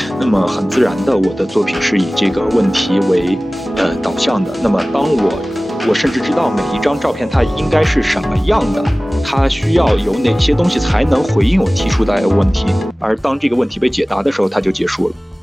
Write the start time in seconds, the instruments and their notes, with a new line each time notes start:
Already playing: ambient pad B3 E4 F#4 G#4 B4 D5 E5, riser
0.10 analog synth bass E1, tine electric piano G#3 D4 F#4, ambient pad G#5, snare, closed hi-hat
0.22 analog synth bass B1, synth arpeggio sound F#4, closed hi-hat, ride
0.35 tine electric piano G#3 D4 G#4
0.47 synth arpeggio sound E4, snare, open hi-hat, ride
0.61 closed hi-hat
0.73 analog synth bass G#2, synth arpeggio sound E4, snare, clap, closed hi-hat, ride
0.86 tine electric piano G#3 D4 B4
0.98 analog synth bass D2, open hi-hat, ride
1.12 synth arpeggio sound F#4, closed hi-hat
1.23 ambient pad A3 C#4 E4 B4 G#5, synth arpeggio sound A4, closed hi-hat, ride
1.37 snare
1.49 analog synth bass A2, open hi-hat, ride
1.62 analog synth bass C#2, tine electric piano B3 C#4 G#4, closed hi-hat
1.74 synth arpeggio sound G#4, snare, clap, closed hi-hat, ride
2.00 synth arpeggio sound E4, open hi-hat, ride
2.13 analog synth bass A2, tine electric piano B3 C#4 G#4, closed hi-hat, ride
2.25 synth arpeggio sound E4, snare, closed hi-hat, ride
2.38 analog synth bass A2, tine electric piano B3 C#4 A4
2.51 open hi-hat, ride
2.64 analog synth bass A1, synth arpeggio sound G#4, closed hi-hat
2.76 synth arpeggio sound A4, snare, clap, closed hi-hat, ride
2.89 analog synth bass E2, tine electric piano B3 C#4 B4
3.02 open hi-hat, ride
3.15 analog synth bass A2, snare, closed hi-hat
3.27 analog synth bass F#1, ambient pad A3 F#4, synth arpeggio sound F#4, closed hi-hat, ride
3.41 ride
3.52 analog synth bass F#2, synth arpeggio sound E4, open hi-hat, ride
3.65 analog synth bass A1, tine electric piano A3 B3 E4 G#4, snare, closed hi-hat
3.78 synth arpeggio sound E4, snare, clap, closed hi-hat, ride
4.03 finger snap, open hi-hat, ride
4.16 analog synth bass F#2, tine electric piano A3 B3 E4 G#4, synth arpeggio sound F#4, snare, closed hi-hat
4.29 analog synth bass C#2, synth arpeggio sound F#4, closed hi-hat, ride
4.54 analog synth bass F#2, synth arpeggio sound E4, snare, open hi-hat, ride
4.67 tine electric piano A3 B3 E4 G#4, closed hi-hat
4.80 synth arpeggio sound E4, snare, clap, closed hi-hat, ride
5.05 snare, open hi-hat, ride
5.18 tine electric piano A3 B3 E4 G#4, synth arpeggio sound F#4, snare, closed hi-hat, ride
5.30 ambient pad B3 D4 A4 C#5, synth arpeggio sound F#4, snare, closed hi-hat, ride
5.44 snare, ride
5.56 analog synth bass B2, synth arpeggio sound E4, ambient pad A5, snare, open hi-hat, ride
5.69 analog synth bass D2, tine electric piano A3 B3 E4 G#4, snare, closed hi-hat, ride
5.81 synth arpeggio sound F#4, snare, clap, closed hi-hat, ride
6.07 synth arpeggio sound E4, finger snap, clap, open hi-hat, ride
6.20 analog synth bass B2, tine electric piano A3 B3 E4 G#4, closed hi-hat, ride
6.32 tine electric piano A3 B3 E4 G#4, synth arpeggio sound F#4, closed hi-hat, ride
6.46 analog synth bass B2
6.57 analog synth bass F#2, tine electric piano A3 B3 E4 G#4, synth arpeggio sound F#4, open hi-hat, ride
6.71 closed hi-hat
7.33 analog synth bass E2, tine electric piano G#3 D4 F#4, ambient pad D4 F#4 G#4 B4 E5, synth arpeggio sound E4, kick, closed hi-hat, crash, ride, impact
7.47 ride
7.59 analog synth bass E1, open hi-hat, ride
7.72 analog synth bass G#2, tine electric piano G#3 D4 F#4, snare, closed hi-hat
7.85 kick, snare, clap, closed hi-hat, ride
8.10 synth arpeggio sound F#4, finger snap, open hi-hat, ride
8.23 analog synth bass E1, tine electric piano G#3 D4 F#4, synth arpeggio sound G#4, snare, closed hi-hat
8.35 analog synth bass B1, kick, closed hi-hat, ride
8.48 tine electric piano G#3 D4 G#4
8.61 analog synth bass E1, synth arpeggio sound B4, snare, open hi-hat, ride
8.74 synth arpeggio sound D5, closed hi-hat
8.86 analog synth bass G#2, synth arpeggio sound E4, kick, snare, clap, closed hi-hat, ride
8.99 tine electric piano G#3 D4 B4
9.12 analog synth bass D2, open hi-hat, ride
9.25 closed hi-hat
9.37 ambient pad A3 E4 C#5 G#5, kick, closed hi-hat, ride
9.51 snare
9.63 analog synth bass A2, synth arpeggio sound G#4, open hi-hat, ride
9.76 analog synth bass C#2, tine electric piano B3 C#4 G#4, synth arpeggio sound A4
9.88 kick, snare, clap, closed hi-hat, ride
10.13 synth arpeggio sound B4, open hi-hat, ride
10.26 analog synth bass A2, tine electric piano B3 C#4 G#4, synth arpeggio sound C#5, closed hi-hat, ride
10.39 synth arpeggio sound E4, kick, snare, closed hi-hat, ride
10.52 analog synth bass A2, tine electric piano B3 C#4 A4
10.64 open hi-hat, ride
10.78 analog synth bass A1, closed hi-hat
10.90 kick, snare, clap, closed hi-hat, ride
11.03 analog synth bass E2, tine electric piano B3 C#4 B4
11.15 synth arpeggio sound G#4, open hi-hat, ride
11.29 analog synth bass A2, synth arpeggio sound A4, snare, closed hi-hat
11.41 analog synth bass F#1, ambient pad F#4 E5, kick, closed hi-hat, ride
11.54 ride
11.66 analog synth bass F#2, synth arpeggio sound A4, open hi-hat, ride
11.79 analog synth bass A1, tine electric piano A3 B3 E4 G#4, synth arpeggio sound B4, snare, closed hi-hat
11.91 synth arpeggio sound E4, kick, snare, clap, closed hi-hat, ride
12.17 finger snap, open hi-hat, ride
12.30 analog synth bass F#2, tine electric piano A3 B3 E4 G#4, snare, closed hi-hat
12.42 analog synth bass C#2, kick, closed hi-hat, ride
12.55 tine electric piano A3 B3 E4 A4
12.68 analog synth bass F#2, synth arpeggio sound F#4, snare, open hi-hat, ride
12.81 synth arpeggio sound G#4, closed hi-hat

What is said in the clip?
那么很自然的，我的作品是以这个问题为呃导向的。那么当我我甚至知道每一张照片它应该是什么样的。它需要有哪些东西才能回应我提出的问题？而当这个问题被解答的时候，它就结束了。